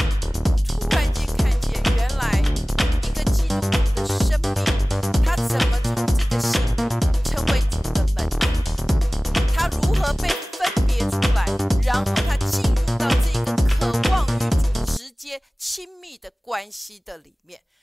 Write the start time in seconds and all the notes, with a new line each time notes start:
0.11 closed hi-hat, cabasa
0.22 D#1, open hi-hat, tambourine
0.34 D#1, closed hi-hat, cabasa
0.45 D#2, kick, closed hi-hat, tambourine, cabasa
0.58 closed hi-hat, cabasa
0.69 D#1, open hi-hat, tambourine
0.81 D#1, closed hi-hat, cabasa
0.92 D#2, kick, snare, clap, closed hi-hat, tambourine, cabasa
1.04 closed hi-hat, cabasa
1.16 D#1, open hi-hat
1.28 D#1, closed hi-hat, cabasa
1.39 D2, kick, closed hi-hat, tambourine, cabasa
1.51 snare, closed hi-hat, cabasa
1.62 D1, open hi-hat, tambourine
1.75 D1, snare, closed hi-hat, cabasa
1.86 D2, kick, snare, clap, closed hi-hat, tambourine, cabasa
1.98 snare, closed hi-hat, cabasa
2.09 D1, open hi-hat, tambourine
2.22 D1, closed hi-hat, cabasa
2.33 D2, kick, closed hi-hat, tambourine, cabasa
2.45 clap, closed hi-hat, cabasa
2.56 D1, open hi-hat, tambourine
2.69 D1, closed hi-hat, cabasa
2.80 D2, kick, snare, clap, closed hi-hat, tambourine, cabasa
2.92 closed hi-hat, cabasa
3.03 D1, snare, open hi-hat, tambourine
3.15 D1, closed hi-hat, cabasa
3.27 G1, kick, closed hi-hat, tambourine, cabasa
3.39 snare, closed hi-hat, cabasa
3.50 G2, open hi-hat, tambourine
3.62 G2, closed hi-hat, cabasa
3.73 G1, kick, snare, clap, closed hi-hat, tambourine, cabasa
3.86 closed hi-hat, cabasa
3.97 G2, open hi-hat, tambourine
4.09 G2, closed hi-hat, cabasa
4.20 G1, kick, closed hi-hat, tambourine, cabasa
4.33 closed hi-hat, cabasa
4.44 G2, open hi-hat, tambourine
4.56 G2, closed hi-hat, cabasa
4.67 G1, kick, snare, clap, closed hi-hat, tambourine, cabasa
4.79 closed hi-hat, cabasa
4.91 G2, open hi-hat
5.03 G2, closed hi-hat, cabasa
5.14 A#1, kick, closed hi-hat, tambourine, cabasa
5.26 snare, closed hi-hat, cabasa
5.37 A#2, open hi-hat, tambourine
5.50 A#2, snare, closed hi-hat, cabasa
5.61 A#1, kick, snare, clap, closed hi-hat, tambourine, cabasa
5.73 snare, closed hi-hat, cabasa
5.84 A#2, open hi-hat, tambourine
5.97 A#2, closed hi-hat, cabasa
6.08 A#1, kick, closed hi-hat, tambourine, cabasa
6.20 clap, closed hi-hat, cabasa
6.31 A#2, open hi-hat, tambourine
6.43 A#2, closed hi-hat, cabasa
6.55 A#1, kick, snare, clap, closed hi-hat, tambourine, cabasa
6.67 closed hi-hat, cabasa
6.78 A#2, snare, open hi-hat, tambourine
6.90 A#2, closed hi-hat, cabasa
7.02 D#2, kick, closed hi-hat, tambourine, cabasa
7.14 snare, closed hi-hat, cabasa
7.25 D#1, open hi-hat, tambourine
7.37 D#1, closed hi-hat, cabasa
7.48 D#2, kick, snare, clap, closed hi-hat, tambourine, cabasa
7.61 closed hi-hat, cabasa
7.72 D#1, open hi-hat, tambourine
7.84 D#1, closed hi-hat, cabasa
7.95 D#2, kick, closed hi-hat, tambourine, cabasa
8.08 closed hi-hat, cabasa
8.19 D#1, open hi-hat, tambourine
8.31 D#1, closed hi-hat, cabasa
8.42 D#2, kick, snare, clap, closed hi-hat, tambourine, cabasa
8.54 closed hi-hat, cabasa
8.66 D#1, open hi-hat
8.78 D#1, closed hi-hat, cabasa
8.89 D2, kick, closed hi-hat, tambourine, cabasa
9.01 snare, closed hi-hat, cabasa
9.13 D1, open hi-hat, tambourine
9.25 D1, snare, closed hi-hat, cabasa
9.36 D2, kick, snare, clap, closed hi-hat, tambourine, cabasa
9.48 snare, closed hi-hat, cabasa
9.59 D1, open hi-hat, tambourine
9.72 D1, closed hi-hat, cabasa
9.83 D2, kick, closed hi-hat, tambourine, cabasa
9.95 clap, closed hi-hat, cabasa
10.06 D1, open hi-hat, tambourine
10.19 D1, closed hi-hat, cabasa
10.30 snare, clap, closed hi-hat, tambourine, cabasa
10.42 closed hi-hat, cabasa
10.53 snare, open hi-hat, tambourine
10.65 clap, closed hi-hat, cabasa
10.77 G1, kick, closed hi-hat, tambourine, cabasa
10.89 snare, closed hi-hat, cabasa
11.00 G2, open hi-hat, tambourine
11.12 G2, closed hi-hat, cabasa
11.23 G1, kick, snare, clap, closed hi-hat, tambourine, cabasa
11.36 closed hi-hat, cabasa
11.47 G2, open hi-hat, tambourine
11.59 G2, closed hi-hat, cabasa
11.70 G1, kick, closed hi-hat, tambourine, cabasa
11.83 closed hi-hat, cabasa
11.94 G2, open hi-hat, tambourine
12.06 G2, closed hi-hat, cabasa
12.17 G1, kick, snare, clap, closed hi-hat, tambourine, cabasa
12.30 closed hi-hat, cabasa
12.41 G2, open hi-hat
12.53 G2, closed hi-hat, cabasa
12.64 A#1, kick, closed hi-hat, tambourine, cabasa
12.76 snare, closed hi-hat, cabasa
12.88 A#2, open hi-hat, tambourine
13.00 A#2, snare, closed hi-hat, cabasa
13.11 A#1, kick, snare, clap, closed hi-hat, tambourine, cabasa
13.23 snare, closed hi-hat, cabasa
13.34 A#2, open hi-hat, tambourine
13.47 A#2, closed hi-hat, cabasa
13.58 A#1, kick, closed hi-hat, tambourine, cabasa
13.70 clap, closed hi-hat, cabasa
13.81 A#2, open hi-hat, tambourine
13.94 A#2, closed hi-hat, cabasa
14.05 A#1, kick, snare, clap, closed hi-hat, tambourine, cabasa
14.17 closed hi-hat, cabasa
14.28 A#2, snare, open hi-hat, tambourine
14.40 A#2, closed hi-hat, cabasa
14.52 D#2, kick, closed hi-hat, tambourine, cabasa
14.64 snare, closed hi-hat, cabasa
14.75 D#1, open hi-hat, tambourine
14.87 D#1, closed hi-hat, cabasa